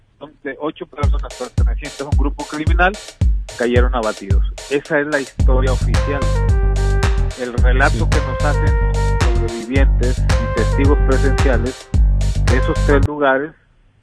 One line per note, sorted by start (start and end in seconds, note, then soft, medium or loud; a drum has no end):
1.03 kick loud
1.03 closed hi-hat soft
1.30 open hi-hat medium
1.44 closed hi-hat medium
1.58 kick loud
1.58 closed hi-hat soft
1.85 open hi-hat medium
1.99 closed hi-hat medium
2.12 kick loud
2.12 closed hi-hat soft
2.40 open hi-hat medium
2.54 closed hi-hat medium
2.67 kick loud
2.67 closed hi-hat soft
2.94 open hi-hat medium
3.08 closed hi-hat medium
3.21 kick loud
3.21 closed hi-hat soft
3.49 open hi-hat loud
3.63 closed hi-hat medium
3.76 kick loud
3.76 closed hi-hat soft
4.03 open hi-hat loud
4.17 closed hi-hat medium
4.30 kick loud
4.30 closed hi-hat soft
4.58 open hi-hat loud
4.72 closed hi-hat medium
4.85 closed hi-hat soft
5.12 open hi-hat loud
5.27 closed hi-hat medium
5.40 5.74 G1 medium
5.40 kick loud
5.40 closed hi-hat medium
5.67 open hi-hat loud
5.81 6.15 G1 medium
5.81 closed hi-hat medium
5.94 6.37 C5 loud
5.94 kick loud
5.94 clap loud
5.94 closed hi-hat medium
6.22 6.55 G1 medium
6.22 cross-stick medium
6.22 open hi-hat medium
6.35 6.50 A#4 medium
6.35 closed hi-hat medium
6.49 6.76 G4 medium
6.49 kick loud
6.49 closed hi-hat medium
6.63 6.96 G1 medium
6.76 7.27 G4 medium
6.76 open hi-hat loud
6.90 closed hi-hat medium
7.03 kick loud
7.03 clap loud
7.03 closed hi-hat medium
7.17 7.26 F1 medium
7.17 closed hi-hat soft
7.31 open hi-hat medium
7.45 closed hi-hat medium
7.58 7.92 G1 medium
7.58 kick loud
7.58 closed hi-hat medium
7.85 open hi-hat loud
7.99 8.33 G1 medium
7.99 closed hi-hat medium
8.12 8.55 C5 loud
8.12 kick loud
8.12 clap loud
8.12 closed hi-hat medium
8.40 8.74 G1 medium
8.40 open hi-hat loud
8.54 8.94 A#4 loud
8.54 closed hi-hat soft
8.67 kick loud
8.67 closed hi-hat medium
8.81 9.14 G1 medium
8.94 9.23 A#4 medium
8.94 open hi-hat loud
9.08 closed hi-hat medium
9.21 9.63 F4 medium
9.21 kick loud
9.21 clap loud
9.21 closed hi-hat medium
9.35 9.44 F1 medium
9.35 closed hi-hat soft
9.48 open hi-hat medium
9.63 closed hi-hat soft
9.76 10.10 G1 medium
9.76 kick loud
9.76 closed hi-hat medium
10.03 open hi-hat loud
10.17 10.51 G1 medium
10.17 closed hi-hat soft
10.30 10.74 C5 loud
10.30 kick loud
10.30 clap loud
10.30 closed hi-hat medium
10.57 10.92 G1 medium
10.57 cross-stick medium
10.57 open hi-hat loud
10.72 10.88 A#4 loud
10.72 closed hi-hat soft
10.85 11.13 G4 medium
10.85 kick loud
10.85 closed hi-hat medium
10.99 11.33 G1 loud
11.12 11.64 G4 medium
11.12 open hi-hat loud
11.26 closed hi-hat soft
11.39 kick loud
11.39 clap loud
11.39 closed hi-hat medium
11.53 11.63 F1 medium
11.53 closed hi-hat soft
11.66 open hi-hat medium
11.81 closed hi-hat soft
11.94 12.28 G1 medium
11.94 kick loud
11.94 closed hi-hat medium
12.21 open hi-hat loud
12.35 12.69 G1 medium
12.35 closed hi-hat soft
12.48 12.87 C5 loud
12.48 kick loud
12.48 clap loud
12.48 closed hi-hat medium
12.62 closed hi-hat soft
12.76 13.06 G1 medium
12.76 open hi-hat medium
12.90 12.96 A#4 medium
12.90 closed hi-hat soft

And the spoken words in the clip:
donde ocho personas pertenecientes a un grupo criminal cayeron abatidos. Esa es la historia oficial el relato que nos hacen sobrevivientes y testigos presenciales de esos tres lugares